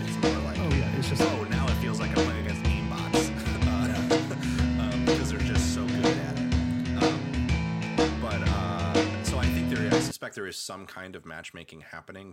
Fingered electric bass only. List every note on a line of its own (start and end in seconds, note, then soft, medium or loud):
0.23 0.46 D2 medium
0.56 0.67 F#2 medium
0.71 0.94 G2 medium
1.04 1.15 F#2 medium
1.19 1.43 G2 medium
1.52 1.63 E2 medium
1.68 1.91 A1 medium
2.01 2.12 C#2 medium
2.16 2.51 E2 medium
2.65 2.88 C#2 medium
2.98 3.09 A1 medium
3.14 3.37 C#2 medium
3.46 3.57 F#1 medium
3.62 3.96 E1 loud
4.10 4.33 A1 medium
4.43 4.54 C#2 medium
4.58 4.82 D2 medium
4.91 5.02 C#2 medium
5.07 5.30 D2 medium
5.39 5.51 B1 medium
5.55 5.79 E1 loud
5.88 6.00 G#1 medium
6.04 6.38 B1 medium
6.52 6.76 G#1 medium
6.85 6.96 E1 medium
7.00 7.24 G#1 medium
7.33 7.44 E1 medium
7.49 7.83 A1 loud
7.97 8.20 D2 medium
8.30 8.41 F#2 medium
8.46 8.69 G2 medium
8.78 8.90 F#2 medium
8.94 9.18 G2 loud
9.27 9.38 E2 loud
9.43 9.66 E1 loud
9.75 9.86 G#1 medium
9.90 10.11 B1 medium